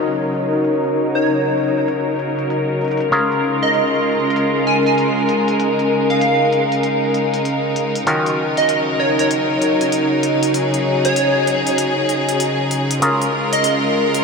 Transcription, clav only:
0, 0, Header, 1, 2, 480
1, 0, Start_track
1, 0, Key_signature, -6, "minor"
1, 0, Tempo, 618557
1, 504, Time_signature, 4, 2, 24, 8
1, 11042, End_track
2, 0, Start_track
2, 0, Title_t, "Clav"
2, 0, Program_c, 0, 7
2, 0, Note_on_c, 0, 51, 76
2, 0, Note_on_c, 0, 61, 68
2, 0, Note_on_c, 0, 65, 66
2, 0, Note_on_c, 0, 66, 67
2, 0, Note_on_c, 0, 70, 78
2, 2402, Note_off_c, 0, 51, 0
2, 2402, Note_off_c, 0, 65, 0
2, 2402, Note_off_c, 0, 66, 0
2, 2402, Note_off_c, 0, 70, 0
2, 2403, Note_off_c, 0, 61, 0
2, 2420, Note_on_c, 0, 70, 82
2, 2421, Note_on_c, 0, 61, 77
2, 2421, Note_on_c, 0, 65, 67
2, 2421, Note_on_c, 0, 68, 69
2, 6241, Note_off_c, 0, 61, 0
2, 6241, Note_off_c, 0, 65, 0
2, 6241, Note_off_c, 0, 68, 0
2, 6241, Note_off_c, 0, 70, 0
2, 6261, Note_on_c, 0, 51, 75
2, 6261, Note_on_c, 0, 61, 71
2, 6261, Note_on_c, 0, 66, 69
2, 6262, Note_on_c, 0, 65, 69
2, 6262, Note_on_c, 0, 70, 81
2, 10081, Note_off_c, 0, 51, 0
2, 10081, Note_off_c, 0, 61, 0
2, 10081, Note_off_c, 0, 66, 0
2, 10081, Note_off_c, 0, 70, 0
2, 10082, Note_off_c, 0, 65, 0
2, 10102, Note_on_c, 0, 70, 82
2, 10103, Note_on_c, 0, 61, 72
2, 10103, Note_on_c, 0, 65, 70
2, 10103, Note_on_c, 0, 68, 69
2, 11042, Note_off_c, 0, 61, 0
2, 11042, Note_off_c, 0, 65, 0
2, 11042, Note_off_c, 0, 68, 0
2, 11042, Note_off_c, 0, 70, 0
2, 11042, End_track
0, 0, End_of_file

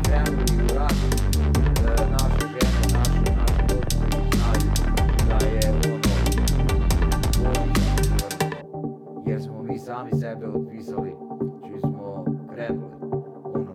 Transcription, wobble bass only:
0, 0, Header, 1, 2, 480
1, 0, Start_track
1, 0, Key_signature, -2, "minor"
1, 0, Tempo, 428571
1, 53, Time_signature, 4, 2, 24, 8
1, 15366, End_track
2, 0, Start_track
2, 0, Title_t, "Wobble bass"
2, 0, Program_c, 0, 39
2, 0, Note_on_c, 0, 33, 93
2, 236, Note_off_c, 0, 33, 0
2, 236, Note_on_c, 0, 32, 93
2, 516, Note_off_c, 0, 32, 0
2, 531, Note_on_c, 0, 31, 92
2, 995, Note_off_c, 0, 31, 0
2, 1012, Note_on_c, 0, 31, 91
2, 1475, Note_off_c, 0, 31, 0
2, 1492, Note_on_c, 0, 38, 93
2, 1955, Note_off_c, 0, 38, 0
2, 1973, Note_on_c, 0, 27, 93
2, 2675, Note_off_c, 0, 27, 0
2, 2931, Note_on_c, 0, 34, 91
2, 3394, Note_off_c, 0, 34, 0
2, 3415, Note_on_c, 0, 29, 94
2, 4356, Note_off_c, 0, 29, 0
2, 4374, Note_on_c, 0, 27, 90
2, 4836, Note_off_c, 0, 27, 0
2, 4855, Note_on_c, 0, 31, 95
2, 5317, Note_off_c, 0, 31, 0
2, 5336, Note_on_c, 0, 27, 93
2, 5797, Note_off_c, 0, 27, 0
2, 5813, Note_on_c, 0, 27, 95
2, 6515, Note_off_c, 0, 27, 0
2, 6772, Note_on_c, 0, 34, 90
2, 7235, Note_off_c, 0, 34, 0
2, 7253, Note_on_c, 0, 29, 94
2, 8195, Note_off_c, 0, 29, 0
2, 8213, Note_on_c, 0, 27, 95
2, 8675, Note_off_c, 0, 27, 0
2, 8692, Note_on_c, 0, 31, 94
2, 9173, Note_off_c, 0, 31, 0
2, 15366, End_track
0, 0, End_of_file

